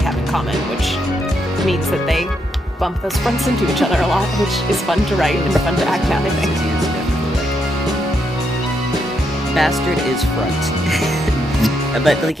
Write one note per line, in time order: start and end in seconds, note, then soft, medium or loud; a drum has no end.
0.00 0.61 C#2 medium
0.00 0.24 D#2 medium
0.00 0.51 D#2 medium
0.00 0.24 D#2 medium
0.00 0.24 A#2 medium
0.00 0.52 A#2 medium
0.00 0.24 A#2 medium
0.00 0.51 D#3 medium
0.00 0.78 F#3 medium
0.00 0.12 A#3 medium
0.00 1.94 A#3 medium
0.00 0.11 D#4 medium
0.00 0.78 D#4 medium
0.00 0.11 F#4 medium
0.00 0.78 A#4 medium
0.00 kick loud
0.00 ride loud
0.00 shaker medium
0.12 0.25 A#3 soft
0.12 0.26 D#4 medium
0.12 0.26 F#4 medium
0.25 0.50 D#2 medium
0.25 0.51 D#2 medium
0.25 0.51 A#2 medium
0.25 0.39 D#3 medium
0.25 0.40 A#3 medium
0.25 0.40 D#4 medium
0.25 0.38 F#4 medium
0.25 ride medium
0.25 shaker medium
0.39 0.51 A#3 soft
0.39 0.52 D#4 medium
0.39 0.53 F#4 medium
0.39 shaker soft
0.52 0.78 D#2 medium
0.52 0.78 A#2 loud
0.52 0.77 D#3 medium
0.52 0.78 D#3 medium
0.52 0.77 A#3 loud
0.52 0.78 D#4 loud
0.52 0.80 F#4 medium
0.52 snare loud
0.52 ride loud
0.52 shaker medium
0.78 1.19 F#1 loud
0.78 1.04 F#2 medium
0.78 1.04 C#3 medium
0.78 1.05 C#3 medium
0.78 1.03 F#3 medium
0.78 1.04 F#3 loud
0.78 3.14 G#3 medium
0.78 1.04 A#3 medium
0.78 1.04 C#4 medium
0.78 1.04 G#4 medium
0.78 3.14 A#4 medium
0.78 0.92 F#5 loud
0.78 kick loud
0.78 crash medium
0.78 shaker loud
0.82 3.15 F#4 medium
0.93 1.05 D#5 loud
1.03 1.30 F#2 medium
1.03 1.30 C#3 medium
1.03 1.29 F#3 medium
1.03 1.30 A#3 medium
1.03 1.31 C#4 medium
1.03 1.32 G#4 medium
1.03 1.18 F#5 medium
1.03 shaker medium
1.21 1.32 D#5 medium
1.29 1.92 F#1 loud
1.29 1.56 F#2 loud
1.29 1.56 F#2 medium
1.29 1.54 F#3 medium
1.29 1.55 A#3 medium
1.29 1.55 C#4 medium
1.29 kick loud
1.29 ride medium
1.29 shaker medium
1.33 1.57 C#3 medium
1.33 1.57 C#3 loud
1.33 1.57 F#3 loud
1.33 1.56 G#4 medium
1.33 1.46 C#5 medium
1.43 1.58 A#4 loud
1.43 shaker soft
1.55 1.82 F#2 medium
1.55 1.82 C#3 loud
1.55 1.82 F#3 medium
1.55 1.83 A#3 medium
1.55 1.83 C#4 loud
1.55 1.84 G#4 loud
1.55 snare loud
1.55 ride medium
1.55 shaker medium
1.59 1.82 F#2 medium
1.59 1.82 C#3 medium
1.59 2.10 F#3 medium
1.59 1.71 C#5 loud
1.73 1.84 A#4 medium
1.82 2.08 F#2 medium
1.82 2.08 C#3 medium
1.82 1.97 F#3 medium
1.82 1.97 A#3 medium
1.82 1.96 C#4 medium
1.82 ride medium
1.82 shaker loud
1.86 1.94 G#4 medium
1.86 2.35 G#4 loud
1.86 2.37 C#5 loud
1.95 2.11 A#3 soft
1.95 2.10 C#4 medium
1.95 2.10 G#4 medium
1.95 shaker soft
2.10 kick loud
2.10 crash loud
3.14 3.76 C#2 loud
3.14 3.41 C#3 medium
3.14 3.92 C#3 medium
3.14 3.39 F3 medium
3.14 3.93 G#3 medium
3.14 3.41 G#3 medium
3.14 3.93 G#3 medium
3.14 3.42 C#4 loud
3.14 3.94 C#4 loud
3.14 3.93 F4 medium
3.14 3.40 F4 loud
3.14 3.42 G#4 loud
3.14 3.93 C#5 medium
3.14 3.70 F5 medium
3.14 kick loud
3.14 crash loud
3.14 shaker loud
3.41 3.66 F3 medium
3.41 3.66 G#3 medium
3.41 3.67 C#4 medium
3.41 3.66 F4 medium
3.41 3.66 G#4 medium
3.41 open hi-hat medium
3.41 shaker medium
3.55 shaker soft
3.66 3.93 C#3 medium
3.66 3.94 F3 medium
3.66 3.94 G#3 medium
3.66 3.94 C#4 loud
3.66 3.92 F4 loud
3.66 3.94 G#4 loud
3.66 snare loud
3.66 open hi-hat medium
3.66 shaker loud
3.71 4.18 F#5 loud
3.93 4.74 B1 loud
3.93 4.70 B2 loud
3.93 4.69 B2 medium
3.93 4.34 D#3 medium
3.93 4.71 F#3 loud
3.93 4.70 F#3 medium
3.93 4.98 B3 medium
3.93 4.34 B3 medium
3.93 4.72 B3 loud
3.93 4.33 D#4 medium
3.93 4.98 F#4 medium
3.93 4.32 F#4 medium
3.93 4.97 D#5 medium
3.93 kick loud
3.93 open hi-hat medium
3.93 shaker medium
4.08 shaker soft
4.20 4.46 A#5 loud
4.20 open hi-hat medium
4.20 shaker loud
4.33 4.45 B3 soft
4.33 4.46 D#4 medium
4.33 4.46 F#4 medium
4.33 shaker soft
4.45 4.70 D#3 medium
4.45 4.70 B3 medium
4.45 4.70 D#4 medium
4.45 4.71 F#4 medium
4.45 4.95 B5 loud
4.45 open hi-hat medium
4.45 shaker medium
4.58 shaker soft
4.70 4.98 B2 medium
4.70 4.97 B2 medium
4.70 4.96 D#3 medium
4.70 4.96 F#3 medium
4.70 4.97 F#3 medium
4.70 4.97 B3 medium
4.70 4.98 D#4 medium
4.70 4.99 F#4 loud
4.70 snare loud
4.70 open hi-hat medium
4.70 shaker loud
4.75 4.98 B3 medium
4.85 shaker soft
4.96 5.79 C#2 medium
4.96 5.75 C#3 medium
4.96 5.22 C#3 medium
4.96 5.11 F3 medium
4.96 5.12 G#3 medium
4.96 6.28 C#4 medium
4.96 5.11 C#4 medium
4.96 5.11 F4 medium
4.96 5.25 G#4 medium
4.96 6.28 G#4 medium
4.96 6.28 G#5 medium
4.96 kick loud
4.96 snare soft
4.96 crash loud
5.00 5.76 G#3 loud
5.00 5.78 C#4 medium
5.11 5.23 G#3 soft
5.11 5.23 C#4 medium
5.11 5.24 F4 medium
5.11 shaker soft
5.23 5.50 C#3 medium
5.23 5.48 F3 medium
5.23 5.49 G#3 medium
5.23 5.50 C#4 loud
5.23 5.49 F4 loud
5.23 5.47 G#4 loud
5.23 5.78 F5 medium
5.23 shaker loud
5.49 5.74 F3 medium
5.49 5.74 G#3 medium
5.49 5.75 C#4 medium
5.49 5.75 F4 medium
5.49 5.77 G#4 medium
5.49 open hi-hat medium
5.49 shaker medium
5.63 shaker soft
5.75 6.03 C#3 medium
5.75 6.28 C#3 medium
5.75 5.99 F3 medium
5.75 6.00 G#3 medium
5.75 6.29 G#3 medium
5.75 6.02 C#4 medium
5.75 6.02 F4 medium
5.75 6.29 G#4 medium
5.75 6.32 F#5 loud
5.75 snare loud
5.75 open hi-hat medium
5.75 shaker loud
5.80 6.30 C#4 medium
6.01 6.24 C#2 loud
6.01 6.29 G#3 medium
6.01 6.29 C#4 medium
6.01 6.29 F4 medium
6.01 kick medium
6.01 open hi-hat medium
6.01 shaker medium
6.17 shaker soft
6.27 6.79 D#2 medium
6.27 7.07 D#2 loud
6.27 6.91 D#2 loud
6.27 6.81 A#2 loud
6.27 7.07 A#2 loud
6.27 6.43 D#3 medium
6.27 6.55 F#3 loud
6.27 6.43 A#3 medium
6.27 7.33 D#4 medium
6.27 6.42 D#4 medium
6.27 6.40 F#4 medium
6.27 7.34 A#4 medium
6.27 7.33 F#5 medium
6.27 6.56 G#5 loud
6.27 open hi-hat medium
6.27 shaker loud
6.33 7.07 D#3 loud
6.42 6.56 A#3 soft
6.42 6.56 D#4 medium
6.42 6.56 F#4 medium
6.42 shaker soft
6.54 6.69 D#3 medium
6.54 6.81 F#3 medium
6.54 6.69 A#3 medium
6.54 6.68 D#4 medium
6.54 6.66 F#4 medium
6.54 7.04 F#5 loud
6.54 open hi-hat medium
6.54 shaker medium
6.67 6.78 A#3 soft
6.67 6.79 D#4 soft
6.67 6.79 F#4 medium
6.67 shaker soft
6.80 7.33 D#2 loud
6.80 7.33 A#2 loud
6.80 7.04 D#3 medium
6.80 7.08 F#3 loud
6.80 7.06 A#3 medium
6.80 7.06 D#4 medium
6.80 7.06 F#4 loud
6.80 snare loud
6.80 open hi-hat medium
6.80 shaker loud
6.84 7.05 D#4 loud
6.95 shaker soft
7.06 7.29 D#2 loud
7.06 7.20 D#3 medium
7.06 7.33 D#3 loud
7.06 7.34 F#3 medium
7.06 7.21 A#3 medium
7.06 7.21 D#4 medium
7.06 7.19 F#4 medium
7.06 kick medium
7.06 open hi-hat medium
7.10 7.35 D#2 medium
7.10 7.34 A#2 medium
7.10 7.34 D#3 medium
7.10 shaker medium
7.20 7.34 A#3 soft
7.20 7.35 D#4 medium
7.20 7.34 F#4 medium
7.20 shaker soft
7.34 7.95 C#2 loud
7.34 7.61 C#3 medium
7.34 8.12 C#3 loud
7.34 7.58 F3 loud
7.34 7.58 G#3 medium
7.34 8.13 G#3 loud
7.34 8.13 C#4 medium
7.34 7.58 C#4 loud
7.34 7.60 F4 loud
7.34 8.13 G#4 medium
7.34 7.60 G#4 loud
7.34 8.12 F5 medium
7.34 7.90 F5 medium
7.34 kick loud
7.34 crash loud
7.34 shaker loud
7.38 8.14 C#4 loud
7.59 7.86 F3 medium
7.59 7.86 G#3 medium
7.59 7.86 C#4 medium
7.59 7.87 F4 medium
7.59 7.89 G#4 medium
7.59 open hi-hat medium
7.59 shaker medium
7.64 7.87 C#4 medium
7.75 shaker soft
7.86 8.13 C#3 medium
7.86 8.12 F3 medium
7.86 8.13 G#3 loud
7.86 8.14 C#4 loud
7.86 8.14 F4 medium
7.86 8.36 F#5 medium
7.86 snare loud
7.86 open hi-hat medium
7.86 shaker loud
7.90 8.13 G#4 loud
8.12 8.94 B1 loud
8.12 8.91 B2 medium
8.12 8.53 D#3 medium
8.12 8.92 F#3 loud
8.12 8.93 F#3 medium
8.12 8.53 B3 medium
8.12 9.17 D#4 medium
8.12 8.53 D#4 medium
8.12 8.52 F#4 medium
8.12 9.17 B4 medium
8.12 9.17 F#5 medium
8.12 kick loud
8.12 open hi-hat medium
8.12 shaker medium
8.17 8.92 B2 medium
8.17 8.92 B3 loud
8.27 shaker soft
8.38 8.66 A#5 loud
8.38 open hi-hat medium
8.38 shaker loud
8.53 8.66 B3 soft
8.53 8.67 D#4 soft
8.53 8.66 F#4 medium
8.53 shaker soft
8.63 8.91 D#3 medium
8.63 9.13 B5 loud
8.63 open hi-hat medium
8.67 8.91 B3 medium
8.67 8.92 D#4 medium
8.67 8.92 F#4 medium
8.91 9.18 B2 medium
8.91 9.17 B2 medium
8.91 9.17 D#3 medium
8.91 9.18 F#3 medium
8.91 9.18 F#3 loud
8.91 9.19 B3 medium
8.91 9.19 D#4 medium
8.91 9.19 F#4 medium
8.91 snare loud
8.91 open hi-hat medium
8.91 shaker loud
8.96 9.19 B3 medium
9.05 shaker soft
9.18 9.99 C#2 medium
9.18 9.95 C#3 loud
9.18 9.42 C#3 medium
9.18 9.31 F3 medium
9.18 9.32 G#3 medium
9.18 9.96 G#3 loud
9.18 9.44 C#4 medium
9.18 9.97 C#4 medium
9.18 10.50 C#4 medium
9.18 9.30 F4 medium
9.18 9.45 G#4 medium
9.18 10.49 G#4 medium
9.18 10.49 F5 medium
9.18 kick loud
9.18 snare soft
9.18 crash loud
9.18 shaker medium
9.32 9.46 G#3 medium
9.32 9.45 C#4 medium
9.32 9.45 F4 medium
9.32 shaker soft
9.45 9.71 C#3 medium
9.45 9.71 F3 medium
9.45 9.72 G#3 medium
9.45 9.72 C#4 loud
9.45 9.72 F4 loud
9.45 9.68 G#4 loud
9.45 9.99 F5 loud
9.45 shaker loud
9.59 shaker soft
9.69 9.97 F3 medium
9.69 9.97 G#3 medium
9.69 9.97 C#4 medium
9.69 9.97 G#4 medium
9.69 open hi-hat medium
9.69 shaker medium
9.74 9.98 F4 medium
9.85 shaker soft
9.96 10.48 C#3 medium
9.96 10.24 C#3 medium
9.96 10.22 F3 medium
9.96 10.22 G#3 medium
9.96 10.49 G#3 medium
9.96 10.23 C#4 loud
9.96 10.24 F4 medium
9.96 10.49 G#4 medium
9.96 10.25 F#5 loud
9.96 snare loud
9.96 open hi-hat medium
9.96 shaker loud
10.00 10.50 C#4 medium
10.12 shaker soft
10.22 10.43 A#1 loud
10.22 10.49 F3 medium
10.22 10.50 G#3 medium
10.22 10.50 C#4 medium
10.22 10.51 F4 medium
10.22 10.99 F#5 loud
10.22 kick medium
10.22 open hi-hat medium
10.48 10.98 D#2 medium
10.48 10.69 D#2 loud
10.48 11.26 D#2 loud
10.48 10.99 A#2 loud
10.48 11.27 A#2 loud
10.48 10.63 D#3 medium
10.48 11.27 D#3 loud
10.48 10.75 F#3 loud
10.48 10.63 A#3 medium
10.48 11.53 D#4 medium
10.48 10.64 D#4 medium
10.48 10.62 F#4 medium
10.48 11.53 A#4 medium
10.48 11.53 F#5 medium
10.48 open hi-hat medium
10.48 shaker loud
10.63 10.74 A#3 soft
10.63 10.75 D#4 medium
10.63 10.75 F#4 medium
10.63 shaker soft
10.75 10.99 F2 medium
10.75 10.99 D#3 medium
10.75 11.00 F#3 medium
10.75 11.01 A#3 medium
10.75 11.01 D#4 medium
10.75 11.01 F#4 medium
10.75 open hi-hat medium
10.75 shaker medium
10.90 shaker soft
11.00 11.52 D#2 loud
11.00 11.25 D#2 medium
11.00 11.52 A#2 loud
11.00 11.24 D#3 loud
11.00 11.27 F#3 loud
11.00 11.26 A#3 loud
11.00 11.26 D#4 medium
11.00 11.27 F#4 loud
11.00 snare loud
11.00 open hi-hat medium
11.00 shaker loud
11.15 shaker soft
11.26 11.52 C#2 medium
11.26 11.53 A#2 medium
11.26 11.40 D#3 medium
11.26 11.53 D#3 medium
11.26 11.53 F#3 medium
11.26 11.41 A#3 medium
11.26 11.40 D#4 medium
11.26 11.39 F#4 medium
11.26 kick medium
11.26 snare soft
11.26 open hi-hat medium
11.26 shaker medium
11.30 11.54 D#2 medium
11.30 11.53 D#3 medium
11.40 11.55 A#3 soft
11.40 11.54 D#4 soft
11.40 11.54 F#4 medium
11.40 shaker soft
11.53 12.14 C#2 loud
11.53 12.30 C#3 loud
11.53 11.81 C#3 medium
11.53 11.79 F3 medium
11.53 12.30 G#3 medium
11.53 11.79 G#3 medium
11.53 12.30 C#4 medium
11.53 11.81 C#4 medium
11.53 12.30 C#4 loud
11.53 11.82 F4 loud
11.53 12.30 G#4 medium
11.53 11.77 G#4 loud
11.53 12.30 F5 medium
11.53 12.09 F5 medium
11.53 kick loud
11.53 crash loud
11.53 shaker medium
11.78 12.05 F3 medium
11.78 12.05 G#3 medium
11.78 12.06 G#4 medium
11.78 open hi-hat medium
11.78 shaker medium
11.82 12.05 C#4 medium
11.82 12.05 F4 medium
11.93 shaker soft
12.05 12.30 C#3 medium
12.05 12.30 F3 medium
12.05 12.30 G#3 medium
12.05 12.30 C#4 loud
12.05 12.30 F4 loud
12.05 12.30 G#4 loud
12.05 snare loud
12.05 open hi-hat medium
12.05 shaker loud
12.10 12.30 F#5 loud